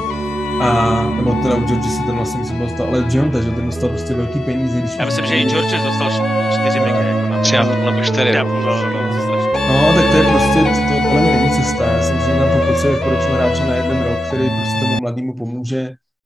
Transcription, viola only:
Already playing: A4
0.11 F#4
1.27 F#4
2.49 E4
3.72 G#4
4.14 F#4
4.57 E4
5.00 C#5
5.41 A4
5.81 C#5
7.33 C5
7.69 B4
8.07 A4
8.43 C5
8.80 B4
9.17 C5
9.54 C#5
10.67 B4
11.04 A4
11.43 B4
11.81 C#5
13.03 C#5
13.44 B4
13.89 C#5

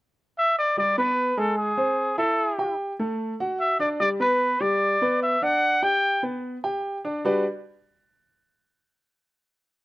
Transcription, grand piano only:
0.77 G3 G4
0.98 B3 B4
1.37 G#3 G#4
1.77 C4 C5
2.18 E4 E5
2.58 G4 G5
2.99 A3 A4
3.40 F#4 F#5
3.79 D4 D5
4.00 G3 G4
4.20 B3 B4
4.60 G3 G4
5.02 B3 B4
5.42 D4 D5
5.82 G4 G5
6.23 B3 B4
6.64 G4 G5
7.05 D4 D5
7.25 G3 D4 F#4 G4 B4 D5

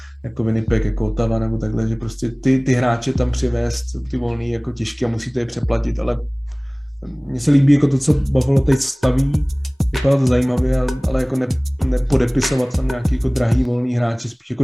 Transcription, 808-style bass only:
Already playing: C#2
0.68 F#1
3.16 B1
5.63 A1
8.10 C#2
8.57 C#2
9.03 G#1
9.34 C#2
9.80 B1
10.27 C#2
10.58 F#1
11.04 F#1
11.51 C#2
11.82 F#1
12.28 E1
12.74 F#1
13.05 B1
13.52 B1

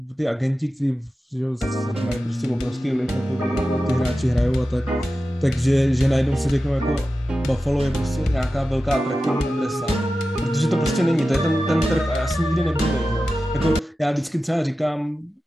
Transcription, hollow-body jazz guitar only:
1.94 G3 C4 D#4
3.08 G3 A#3 D#4
3.56 F3 C4 D#4 G#4
4.87 B3 F4 G#4
6.32 A#3 D#4 G4
7.29 F3 C4 D#4 G#4
7.94 F3 C4 D#4 G#4
9.24 G3 A#3 D#4
10.71 G3 A#3 D#4
11.18 G3 A#3 D#4
11.67 G3 A#3 D#4
12.80 G3 A#3 D#4
13.60 G3 A#3 D#4

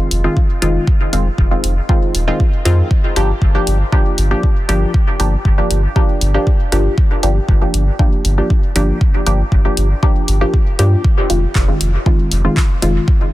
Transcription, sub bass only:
0.11 F1
0.62 F1
1.13 F1
1.38 F1
1.64 F1
2.15 D#1
2.65 F2
3.16 G1
3.42 G1
3.67 G1
4.18 G1
4.69 G1
5.20 G1
5.45 G1
5.71 G1
6.21 G1
6.72 G1
7.23 G1
7.49 G1
7.74 G1
8.25 G1
8.76 G1
9.27 G1
9.52 G1
9.77 G1
10.28 G1
10.79 G2
11.30 F1
11.55 F1
11.81 F1
12.32 F1
12.82 F1

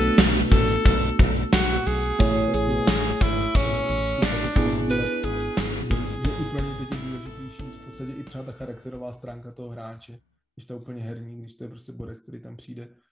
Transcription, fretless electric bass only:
0.18 B1
0.52 A1
0.85 B1
1.19 B1
1.53 B1
1.87 B1
2.20 A1
2.54 A1
2.88 A1
3.21 G#1
3.55 A1
3.89 A1
4.23 A1
4.56 G#1
5.24 G#1
5.58 G#1
5.91 G#1
6.25 G#1
6.59 G#1
6.92 G#1
7.26 G#1
7.59 A1
7.93 A1
8.27 A1
8.61 G#1
8.94 A1
9.28 A1
9.62 A1
9.95 A1

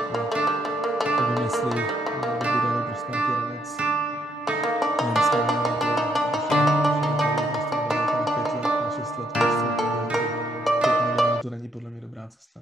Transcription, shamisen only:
Already playing: A3
0.14 A#3
0.32 A3
0.47 G3
0.65 A3
0.84 A#3
1.00 A3
1.18 G3
1.37 A3
1.53 A#3
1.71 A3
1.89 G3
2.06 A3
2.23 A#3
2.41 G3
4.47 A3
4.63 A#3
4.82 D4
4.99 D#4
5.16 D4
5.32 A#3
5.49 D4
5.65 D#4
5.81 D4
5.97 D#4
6.15 D4
6.34 D#4
6.51 D4
6.67 D#4
6.84 D4
7.03 D#4
7.19 D4
7.38 D#4
7.54 D#4
7.72 D4
7.91 D#4
8.08 D#4
8.27 D4
8.45 D#4
8.65 D4
9.41 A#4
9.79 A4
10.14 A#4
10.66 D5
10.84 D#5
11.18 D5

